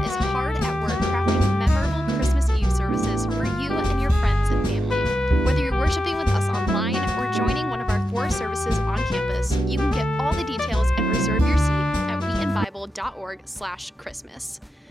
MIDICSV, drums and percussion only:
0, 0, Header, 1, 2, 480
1, 0, Start_track
1, 0, Key_signature, 1, "major"
1, 0, Tempo, 404585
1, 242, Time_signature, 4, 2, 24, 8
1, 15002, End_track
2, 0, Start_track
2, 0, Title_t, "Drums"
2, 69, Note_on_c, 9, 38, 42
2, 188, Note_off_c, 9, 38, 0
2, 239, Note_on_c, 9, 36, 27
2, 240, Note_on_c, 9, 25, 50
2, 240, Note_on_c, 9, 38, 46
2, 358, Note_off_c, 9, 36, 0
2, 358, Note_off_c, 9, 38, 0
2, 719, Note_on_c, 9, 44, 57
2, 724, Note_on_c, 9, 38, 50
2, 838, Note_off_c, 9, 44, 0
2, 842, Note_off_c, 9, 38, 0
2, 1040, Note_on_c, 9, 38, 68
2, 1158, Note_off_c, 9, 38, 0
2, 1201, Note_on_c, 9, 38, 69
2, 1320, Note_off_c, 9, 38, 0
2, 1515, Note_on_c, 9, 38, 100
2, 1633, Note_off_c, 9, 38, 0
2, 1666, Note_on_c, 9, 44, 57
2, 1671, Note_on_c, 9, 38, 52
2, 1784, Note_off_c, 9, 44, 0
2, 1789, Note_off_c, 9, 38, 0
2, 1978, Note_on_c, 9, 49, 82
2, 1979, Note_on_c, 9, 36, 80
2, 2097, Note_off_c, 9, 49, 0
2, 2098, Note_off_c, 9, 36, 0
2, 2152, Note_on_c, 9, 36, 17
2, 2160, Note_off_c, 9, 25, 0
2, 2160, Note_on_c, 9, 25, 46
2, 2160, Note_on_c, 9, 38, 34
2, 2271, Note_off_c, 9, 36, 0
2, 2278, Note_off_c, 9, 38, 0
2, 2463, Note_on_c, 9, 38, 37
2, 2582, Note_off_c, 9, 38, 0
2, 2628, Note_on_c, 9, 44, 49
2, 2631, Note_on_c, 9, 36, 18
2, 2633, Note_on_c, 9, 38, 45
2, 2747, Note_off_c, 9, 44, 0
2, 2750, Note_off_c, 9, 36, 0
2, 2752, Note_off_c, 9, 38, 0
2, 2934, Note_on_c, 9, 38, 29
2, 3053, Note_off_c, 9, 38, 0
2, 3111, Note_on_c, 9, 36, 18
2, 3113, Note_off_c, 9, 25, 0
2, 3113, Note_on_c, 9, 25, 41
2, 3113, Note_on_c, 9, 38, 34
2, 3230, Note_off_c, 9, 36, 0
2, 3232, Note_off_c, 9, 38, 0
2, 3588, Note_on_c, 9, 44, 40
2, 3591, Note_on_c, 9, 36, 17
2, 3593, Note_on_c, 9, 38, 42
2, 3707, Note_off_c, 9, 44, 0
2, 3709, Note_off_c, 9, 36, 0
2, 3712, Note_off_c, 9, 38, 0
2, 3911, Note_on_c, 9, 38, 31
2, 4030, Note_off_c, 9, 38, 0
2, 4073, Note_on_c, 9, 36, 20
2, 4080, Note_off_c, 9, 25, 0
2, 4080, Note_on_c, 9, 25, 40
2, 4080, Note_on_c, 9, 38, 36
2, 4191, Note_off_c, 9, 36, 0
2, 4199, Note_off_c, 9, 38, 0
2, 4550, Note_on_c, 9, 36, 19
2, 4550, Note_on_c, 9, 44, 46
2, 4554, Note_on_c, 9, 38, 44
2, 4668, Note_off_c, 9, 44, 0
2, 4669, Note_off_c, 9, 36, 0
2, 4673, Note_off_c, 9, 38, 0
2, 4859, Note_on_c, 9, 36, 62
2, 4859, Note_on_c, 9, 51, 56
2, 4977, Note_off_c, 9, 51, 0
2, 4978, Note_off_c, 9, 36, 0
2, 5035, Note_off_c, 9, 25, 0
2, 5035, Note_on_c, 9, 25, 41
2, 5502, Note_on_c, 9, 44, 52
2, 5506, Note_on_c, 9, 38, 44
2, 5507, Note_on_c, 9, 36, 19
2, 5620, Note_off_c, 9, 44, 0
2, 5625, Note_off_c, 9, 36, 0
2, 5625, Note_off_c, 9, 38, 0
2, 5813, Note_on_c, 9, 38, 30
2, 5932, Note_off_c, 9, 38, 0
2, 5987, Note_on_c, 9, 36, 23
2, 5990, Note_off_c, 9, 25, 0
2, 5990, Note_on_c, 9, 25, 44
2, 5990, Note_on_c, 9, 38, 37
2, 6106, Note_off_c, 9, 36, 0
2, 6109, Note_off_c, 9, 38, 0
2, 6297, Note_on_c, 9, 36, 50
2, 6415, Note_off_c, 9, 36, 0
2, 6470, Note_on_c, 9, 36, 16
2, 6472, Note_on_c, 9, 44, 42
2, 6476, Note_on_c, 9, 38, 44
2, 6588, Note_off_c, 9, 36, 0
2, 6590, Note_off_c, 9, 44, 0
2, 6595, Note_off_c, 9, 38, 0
2, 6948, Note_on_c, 9, 36, 21
2, 6949, Note_off_c, 9, 25, 0
2, 6949, Note_on_c, 9, 25, 42
2, 6949, Note_on_c, 9, 38, 35
2, 7067, Note_off_c, 9, 36, 0
2, 7068, Note_off_c, 9, 38, 0
2, 7426, Note_on_c, 9, 44, 47
2, 7429, Note_on_c, 9, 36, 16
2, 7431, Note_on_c, 9, 38, 46
2, 7545, Note_off_c, 9, 44, 0
2, 7548, Note_off_c, 9, 36, 0
2, 7550, Note_off_c, 9, 38, 0
2, 7746, Note_on_c, 9, 38, 29
2, 7865, Note_off_c, 9, 38, 0
2, 7908, Note_off_c, 9, 25, 0
2, 7908, Note_on_c, 9, 25, 40
2, 7908, Note_on_c, 9, 36, 21
2, 7908, Note_on_c, 9, 38, 35
2, 8027, Note_off_c, 9, 36, 0
2, 8027, Note_off_c, 9, 38, 0
2, 8217, Note_on_c, 9, 38, 46
2, 8336, Note_off_c, 9, 38, 0
2, 8382, Note_on_c, 9, 44, 45
2, 8387, Note_on_c, 9, 38, 49
2, 8389, Note_on_c, 9, 36, 20
2, 8501, Note_off_c, 9, 44, 0
2, 8505, Note_off_c, 9, 38, 0
2, 8508, Note_off_c, 9, 36, 0
2, 8867, Note_off_c, 9, 25, 0
2, 8867, Note_on_c, 9, 25, 39
2, 8867, Note_on_c, 9, 38, 32
2, 8871, Note_on_c, 9, 36, 17
2, 8985, Note_off_c, 9, 38, 0
2, 8990, Note_off_c, 9, 36, 0
2, 9350, Note_on_c, 9, 44, 45
2, 9355, Note_on_c, 9, 36, 20
2, 9355, Note_on_c, 9, 38, 46
2, 9469, Note_off_c, 9, 44, 0
2, 9474, Note_off_c, 9, 36, 0
2, 9474, Note_off_c, 9, 38, 0
2, 9664, Note_on_c, 9, 38, 30
2, 9783, Note_off_c, 9, 38, 0
2, 9840, Note_on_c, 9, 36, 18
2, 9844, Note_off_c, 9, 25, 0
2, 9844, Note_on_c, 9, 25, 36
2, 9844, Note_on_c, 9, 38, 38
2, 9959, Note_off_c, 9, 36, 0
2, 9962, Note_off_c, 9, 38, 0
2, 10321, Note_on_c, 9, 36, 21
2, 10324, Note_on_c, 9, 44, 46
2, 10328, Note_on_c, 9, 38, 45
2, 10440, Note_off_c, 9, 36, 0
2, 10442, Note_off_c, 9, 44, 0
2, 10447, Note_off_c, 9, 38, 0
2, 10629, Note_on_c, 9, 38, 29
2, 10747, Note_off_c, 9, 38, 0
2, 10801, Note_off_c, 9, 25, 0
2, 10801, Note_on_c, 9, 25, 35
2, 10801, Note_on_c, 9, 36, 16
2, 10801, Note_on_c, 9, 38, 37
2, 10920, Note_off_c, 9, 36, 0
2, 10920, Note_off_c, 9, 38, 0
2, 11274, Note_on_c, 9, 44, 47
2, 11279, Note_on_c, 9, 36, 16
2, 11279, Note_on_c, 9, 38, 44
2, 11393, Note_off_c, 9, 44, 0
2, 11397, Note_off_c, 9, 36, 0
2, 11397, Note_off_c, 9, 38, 0
2, 11584, Note_on_c, 9, 38, 30
2, 11703, Note_off_c, 9, 38, 0
2, 11756, Note_on_c, 9, 36, 18
2, 11758, Note_off_c, 9, 25, 0
2, 11758, Note_on_c, 9, 25, 39
2, 11758, Note_on_c, 9, 38, 37
2, 11875, Note_off_c, 9, 36, 0
2, 11877, Note_off_c, 9, 38, 0
2, 12232, Note_on_c, 9, 44, 51
2, 12237, Note_on_c, 9, 36, 22
2, 12237, Note_on_c, 9, 38, 45
2, 12351, Note_off_c, 9, 44, 0
2, 12355, Note_off_c, 9, 36, 0
2, 12356, Note_off_c, 9, 38, 0
2, 12545, Note_on_c, 9, 38, 29
2, 12663, Note_off_c, 9, 38, 0
2, 12716, Note_off_c, 9, 25, 0
2, 12716, Note_on_c, 9, 25, 42
2, 12716, Note_on_c, 9, 38, 34
2, 12719, Note_on_c, 9, 36, 15
2, 12834, Note_off_c, 9, 38, 0
2, 12838, Note_off_c, 9, 36, 0
2, 13203, Note_on_c, 9, 36, 18
2, 13204, Note_on_c, 9, 44, 56
2, 13209, Note_on_c, 9, 38, 46
2, 13322, Note_off_c, 9, 36, 0
2, 13323, Note_off_c, 9, 44, 0
2, 13327, Note_off_c, 9, 38, 0
2, 13511, Note_on_c, 9, 51, 60
2, 13512, Note_on_c, 9, 36, 67
2, 13630, Note_off_c, 9, 51, 0
2, 13631, Note_off_c, 9, 36, 0
2, 13689, Note_off_c, 9, 25, 0
2, 13689, Note_on_c, 9, 25, 43
2, 14160, Note_on_c, 9, 44, 52
2, 14164, Note_on_c, 9, 36, 15
2, 14165, Note_on_c, 9, 38, 51
2, 14279, Note_off_c, 9, 44, 0
2, 14283, Note_off_c, 9, 36, 0
2, 14284, Note_off_c, 9, 38, 0
2, 14470, Note_on_c, 9, 38, 29
2, 14588, Note_off_c, 9, 38, 0
2, 14642, Note_off_c, 9, 25, 0
2, 14642, Note_on_c, 9, 25, 40
2, 14642, Note_on_c, 9, 38, 36
2, 14643, Note_on_c, 9, 36, 19
2, 14761, Note_off_c, 9, 38, 0
2, 14762, Note_off_c, 9, 36, 0
2, 15002, Note_off_c, 9, 25, 0
2, 15002, End_track
0, 0, End_of_file